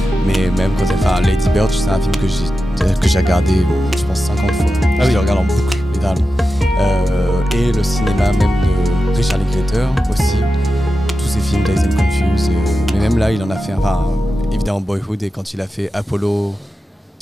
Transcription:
Already playing: 808-style bass D#1, analog synth pad C#3 G3 A#3 D#4, clean electric guitar A#4, synth pluck D#5 G5, downlifter
0.12 synth pluck G4
0.34 synth pluck D#4, finger snap, closed hi-hat
0.57 closed hi-hat
0.78 clean electric guitar G4, closed hi-hat
0.90 cross-stick
1.01 808-style bass D#1, clean electric guitar F4, synth pluck D#5, kick, closed hi-hat
1.09 closed hi-hat
1.16 closed hi-hat
1.24 808-style bass D#1, clean electric guitar G4, synth pluck G5, kick, closed hi-hat
1.46 808-style bass D#1, synth pluck D#5, kick
1.69 closed hi-hat
1.91 synth pluck G4
2.13 synth pluck D#4, finger snap, closed hi-hat
2.36 closed hi-hat
2.58 closed hi-hat
2.81 808-style bass D#1, synth pluck D#5, kick, cross-stick, closed hi-hat
2.88 closed hi-hat
2.96 closed hi-hat
3.03 808-style bass C#2, analog synth pad F3 G#3 F4, clean electric guitar G#4, synth pluck G#5, kick, closed hi-hat
3.25 synth pluck F5
3.48 closed hi-hat
3.70 synth pluck G#4
3.92 synth pluck F4, finger snap, closed hi-hat
4.15 closed hi-hat
4.37 clean electric guitar F4, closed hi-hat
4.49 cross-stick
4.59 808-style bass C#2, clean electric guitar D#4, synth pluck F5, kick, closed hi-hat
4.67 closed hi-hat
4.75 closed hi-hat
4.82 808-style bass C#2, clean electric guitar F4, synth pluck G#5, kick, closed hi-hat
5.04 synth pluck F5
5.27 closed hi-hat
5.49 synth pluck G#4, open hi-hat
5.71 synth pluck F4, finger snap, closed hi-hat
5.94 closed hi-hat
6.16 808-style bass C#2, kick, closed hi-hat
6.39 808-style bass C#2, synth pluck F5, kick, cross-stick, closed hi-hat
6.50 closed hi-hat
6.61 808-style bass F#1, analog synth pad C#3 F#3 A#3 F#4, clean electric guitar A#4, synth pluck A#5, kick, closed hi-hat
6.84 synth pluck F#5
7.07 closed hi-hat
7.28 synth pluck A#4
7.50 synth pluck F#4, finger snap, closed hi-hat
7.74 closed hi-hat
7.96 clean electric guitar F#4, closed hi-hat
8.07 cross-stick
8.18 808-style bass F#1, clean electric guitar F4, synth pluck F#5, kick, closed hi-hat
8.26 closed hi-hat
8.33 closed hi-hat
8.40 808-style bass F#1, clean electric guitar F#4, synth pluck A#5, kick, closed hi-hat
8.62 808-style bass F#1, synth pluck F#5, kick
8.86 closed hi-hat
9.07 synth pluck A#4
9.30 synth pluck F#4, finger snap, closed hi-hat
9.53 closed hi-hat
9.75 closed hi-hat
9.97 808-style bass F#1, synth pluck F#5, kick, cross-stick, closed hi-hat
10.05 closed hi-hat
10.12 closed hi-hat
10.19 808-style bass C#2, analog synth pad F3 G#3 F4, clean electric guitar G#4, synth pluck G#5, kick, closed hi-hat
10.42 synth pluck F5
10.65 closed hi-hat
10.87 synth pluck G#4
11.09 synth pluck F4, finger snap, closed hi-hat
11.32 closed hi-hat
11.54 clean electric guitar F4, closed hi-hat
11.65 cross-stick
11.76 808-style bass C#2, clean electric guitar D#4, synth pluck F5, kick, closed hi-hat
11.84 closed hi-hat
11.91 closed hi-hat
11.98 808-style bass C#2, analog synth pad D#4, clean electric guitar F4, synth pluck G#5, kick, closed hi-hat
12.21 synth pluck F5
12.44 closed hi-hat
12.66 synth pluck G#4, open hi-hat
12.88 synth pluck F4, finger snap, closed hi-hat
13.11 closed hi-hat
13.56 synth pluck F5
13.78 808-style bass D#1, analog synth pad C#3 G3 A#3 D#4, clean electric guitar A#4
14.00 808-style bass D#1

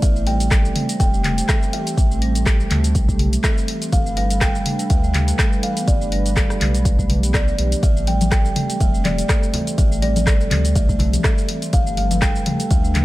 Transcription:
0.02 sub bass A1, analog synth pad A3 C4 G4, kalimba E5, kick, closed hi-hat, shaker
0.16 marimba A3, shaker
0.27 marimba G3, kalimba G5, open hi-hat
0.40 closed hi-hat, shaker
0.51 marimba A4, kick, cross-stick, clap, closed hi-hat, shaker
0.65 shaker
0.76 marimba A3, open hi-hat, mid tom
0.89 marimba G3, closed hi-hat, shaker
1.00 sub bass E1, kalimba G5, kick, closed hi-hat, shaker
1.14 marimba A3, shaker
1.24 marimba A3, clap, open hi-hat, mid tom
1.38 closed hi-hat, shaker
1.49 marimba A4, kalimba E5, kick, cross-stick, clap, closed hi-hat, shaker
1.63 shaker
1.73 marimba E3, kalimba E5, open hi-hat
1.87 marimba C4, closed hi-hat, shaker
1.97 sub bass A1, kick, closed hi-hat, shaker
2.11 marimba A3, shaker
2.22 marimba G3, open hi-hat
2.35 closed hi-hat, shaker
2.46 marimba A4, kick, cross-stick, clap, closed hi-hat, shaker
2.60 shaker
2.71 sub bass D2, marimba A3, clap, open hi-hat, mid tom
2.84 marimba G3, closed hi-hat, shaker
2.95 sub bass B1, kick, closed hi-hat, shaker
3.09 marimba A3, kick, shaker
3.19 marimba A3, open hi-hat, mid tom
3.33 closed hi-hat, shaker
3.44 marimba A4, kalimba E5, kick, cross-stick, clap, closed hi-hat, shaker
3.58 shaker
3.68 marimba E3, open hi-hat
3.82 marimba C4, closed hi-hat, shaker
3.92 sub bass G1, analog synth pad G3 D4 A4 B4, kalimba F5, kick, closed hi-hat, shaker
4.06 marimba A3, shaker
4.17 marimba G3, kalimba F5, open hi-hat
4.30 closed hi-hat, shaker
4.41 marimba A4, kalimba G5, kick, cross-stick, clap, closed hi-hat, shaker
4.55 shaker
4.66 marimba A3, open hi-hat, mid tom
4.79 marimba G3, closed hi-hat, shaker
4.90 sub bass D2, kalimba E5, kick, closed hi-hat, shaker
5.04 marimba A3, shaker
5.14 marimba A3, clap, open hi-hat, mid tom
5.28 closed hi-hat, shaker
5.39 marimba A4, kick, cross-stick, clap, closed hi-hat, shaker
5.53 shaker
5.63 marimba E3, kalimba F5, open hi-hat
5.77 marimba B3, closed hi-hat, shaker
5.88 sub bass G1, analog synth pad G4, kalimba D5, kick, closed hi-hat, shaker
6.01 marimba A3, shaker
6.12 marimba G3, open hi-hat
6.26 closed hi-hat, shaker
6.36 marimba A4, kick, cross-stick, clap, closed hi-hat, shaker
6.50 cross-stick, shaker
6.61 sub bass B1, marimba A3, clap, open hi-hat, mid tom
6.75 marimba G3, closed hi-hat, shaker
6.85 kick, closed hi-hat, shaker
6.99 marimba A3, kick, shaker
7.10 marimba E3, open hi-hat, mid tom
7.23 marimba B3, closed hi-hat, shaker
7.34 sub bass B1, kalimba D5, kick, cross-stick, clap, closed hi-hat, shaker
7.48 marimba E3, shaker
7.58 sub bass B1, marimba G4, open hi-hat
7.72 closed hi-hat, shaker
7.83 sub bass A1, analog synth pad A3 C4, kalimba E5, kick, closed hi-hat, muted conga, shaker
7.97 marimba A3, shaker
8.07 marimba G3, kalimba G5, open hi-hat, high conga
8.21 closed hi-hat, muted conga, high conga, shaker
8.32 marimba A4, kalimba G5, kick, cross-stick, clap, closed hi-hat, shaker
8.45 muted conga, shaker
8.56 marimba A3, open hi-hat, mid tom, high conga, low conga
8.70 marimba G3, closed hi-hat, muted conga, shaker
8.80 sub bass E1, kalimba E5, kick, closed hi-hat, high conga, shaker
8.94 marimba A3, shaker
9.04 marimba A3, kalimba D5, clap, open hi-hat, mid tom, muted conga, high conga
9.18 closed hi-hat, shaker
9.29 marimba A4, kick, cross-stick, clap, closed hi-hat, muted conga, shaker
9.43 shaker
9.54 marimba E3, open hi-hat, muted conga, high conga, low conga
9.67 marimba C4, closed hi-hat, shaker
9.78 sub bass A1, kalimba E5, kick, closed hi-hat, muted conga, shaker
9.92 marimba A3, shaker
10.02 marimba G3, kalimba D5, open hi-hat, high conga
10.16 closed hi-hat, muted conga, high conga, shaker
10.27 marimba A4, kick, cross-stick, clap, closed hi-hat, shaker
10.40 muted conga, shaker
10.51 sub bass D2, marimba A3, clap, open hi-hat, mid tom, high conga, low conga
10.65 marimba G3, closed hi-hat, muted conga, shaker
10.75 sub bass B1, kalimba E5, kick, closed hi-hat, shaker
10.89 marimba A3, kick, shaker
10.99 marimba A3, open hi-hat, mid tom, muted conga, low conga
11.13 closed hi-hat, high conga, shaker
11.24 marimba A4, kalimba E5, kick, cross-stick, clap, closed hi-hat, muted conga, shaker
11.38 shaker
11.49 marimba E3, open hi-hat, muted conga
11.62 marimba C4, closed hi-hat, shaker
11.73 sub bass G1, analog synth pad G3 D4 A4 B4, kalimba F5, kick, closed hi-hat, muted conga, shaker
11.87 marimba A3, shaker
11.97 marimba G3, kalimba F5, open hi-hat, high conga
12.11 closed hi-hat, muted conga, high conga, shaker
12.22 marimba A4, kalimba G5, kick, cross-stick, clap, closed hi-hat, shaker
12.35 muted conga, shaker
12.46 marimba A3, open hi-hat, mid tom, high conga, low conga
12.60 marimba G3, closed hi-hat, muted conga, shaker
12.71 sub bass D2, kalimba E5, kick, closed hi-hat, high conga, shaker
12.84 marimba A3, shaker
12.94 marimba A3, clap, open hi-hat, mid tom, muted conga, high conga

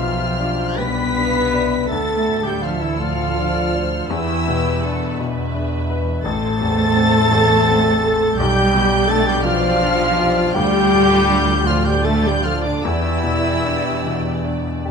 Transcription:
Already playing: grand piano B1, double bass section B1, french horn section F3, cello section F3, viola section F4, clarinet F4, violin section G4 E5 F6, flute F5
0.00 grand piano B2
0.39 grand piano D4
0.77 double bass section C2, grand piano B2, cello section B3, clarinet B4, viola section B4, violin section D5 B6, flute B5
0.81 french horn section B3
1.15 grand piano D4, violin section F5
1.54 grand piano D5, violin section E5
1.88 double bass section D2, grand piano D2, french horn section A3, cello section A3, clarinet A4, viola section A4, violin section A4 A6, flute A5
2.28 grand piano A2
2.43 french horn section G3, cello section G3, clarinet G4, viola section G4, flute G5, violin section G6
2.62 french horn section F3, cello section F3, grand piano D4, viola section F4, clarinet F4, flute F5, violin section F6
2.79 french horn section E3, cello section E3, viola section E4, clarinet E4, flute E5, violin section E6
2.99 grand piano A2, french horn section F3, cello section F3, viola section F4, clarinet F4, violin section D5 F6, flute F5
3.37 grand piano D4, violin section D5
3.74 violin section C5, grand piano D5
4.08 double bass section E2, grand piano E2, cello section E3, french horn section E3, viola section E4, clarinet E4, violin section G4 B4 E6, flute E5
4.46 grand piano B2, violin section G4
4.83 grand piano D4, violin section A4
5.18 grand piano B2, violin section B4 E5
5.55 grand piano D4
5.90 grand piano B4
6.22 double bass section A1, grand piano A1, cello section A3, french horn section A3, viola section A4, clarinet A4, violin section A4 C5 A6, flute A5
6.61 grand piano E2
6.97 grand piano C4
7.32 grand piano E2
7.68 grand piano C4
8.04 grand piano A4
8.37 double bass section B1, grand piano B1, cello section G3, french horn section G3, viola section G4, violin section G4 D5 G6, clarinet G4, flute G5
8.74 grand piano B2
9.08 french horn section A3, cello section A3, grand piano D4, viola section A4, clarinet A4, flute A5, violin section A6
9.26 french horn section G3, cello section G3, viola section G4, clarinet G4, flute G5, violin section G6
9.43 grand piano B2, french horn section F3, cello section F3, viola section F4, clarinet F4, flute F5, violin section F6
9.82 grand piano D4
10.19 grand piano G4
10.54 double bass section D2, grand piano D2, french horn section G3, cello section G3, violin section F4 D5 G6, viola section G4, clarinet G4, flute G5
10.92 grand piano A2
11.30 grand piano D4
11.66 grand piano A2, cello section F3, french horn section F3, clarinet F4, viola section F4, violin section F4 D5 F6, flute F5
11.84 french horn section G3, cello section G3, viola section G4, clarinet G4, flute G5, violin section G6
12.04 french horn section A3, cello section A3, grand piano D4, viola section A4, clarinet A4, flute A5, violin section A6
12.23 cello section G3, clarinet G4, viola section G4, violin section G6
12.27 french horn section G3, flute G5
12.43 cello section F3, french horn section F3, viola section F4, clarinet F4, grand piano A4, flute F5, violin section F6
12.62 cello section D3, french horn section D3, viola section D4, clarinet D4, violin section D6
12.67 flute D5
12.83 double bass section E2, grand piano E2, french horn section E3, cello section E3, viola section E4, clarinet E4, violin section G4 D5 E6, flute E5
13.24 grand piano B2
13.65 grand piano D4
14.06 grand piano B2
14.45 grand piano D4
14.85 grand piano G4

